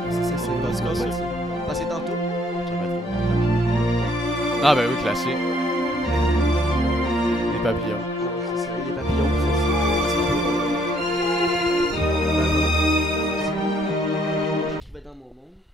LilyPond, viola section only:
\new Staff \with { instrumentName = "Viola section" } { \time 3/4 \key bes \major \tempo 4 = 61 <f f'>2. | <f f'>2.~ | <f f'>2. | \key ees \major <f f'>2. |
<g ees'>2. | }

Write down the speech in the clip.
Mais c'est 16 On- secondes, parce pas ça. Que tantôt, J'avais au montage au pire. Ah, ben oui, classique. Des papillons. ouais, c'est ça, et les papillons, pis ça, ça. Parce que tantôt, on, on essayait de voir quel, quel background on mettait. On mettait-tu le tien, on mettait du nôtre. Puis j'écrivais dans mon monde.